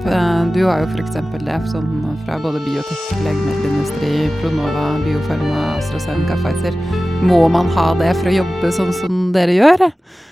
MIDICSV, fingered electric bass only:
0, 0, Header, 1, 2, 480
1, 0, Start_track
1, 0, Tempo, 764331
1, 31, Time_signature, 4, 2, 24, 8
1, 2912, Tempo, 750939
1, 5747, End_track
2, 0, Start_track
2, 0, Title_t, "Fingered electric bass"
2, 0, Program_c, 0, 33
2, 25, Note_on_c, 0, 33, 83
2, 481, Note_off_c, 0, 33, 0
2, 505, Note_on_c, 0, 33, 67
2, 963, Note_off_c, 0, 33, 0
2, 988, Note_on_c, 0, 33, 79
2, 1447, Note_off_c, 0, 33, 0
2, 1951, Note_on_c, 0, 31, 105
2, 2646, Note_off_c, 0, 31, 0
2, 2668, Note_on_c, 0, 31, 82
2, 3126, Note_off_c, 0, 31, 0
2, 3149, Note_on_c, 0, 31, 98
2, 3609, Note_off_c, 0, 31, 0
2, 3637, Note_on_c, 0, 31, 87
2, 3861, Note_off_c, 0, 31, 0
2, 3878, Note_on_c, 0, 29, 102
2, 4332, Note_off_c, 0, 29, 0
2, 4359, Note_on_c, 0, 29, 92
2, 4808, Note_off_c, 0, 29, 0
2, 4834, Note_on_c, 0, 29, 94
2, 5747, Note_off_c, 0, 29, 0
2, 5747, End_track
0, 0, End_of_file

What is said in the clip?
Eh, du har jo f.eks. det sånn fra både biotek, legemiddelindustri, Pronova, Biofarma, AstraZeneca, Pfizer. Må man ha det for å jobbe sånn som dere gjør?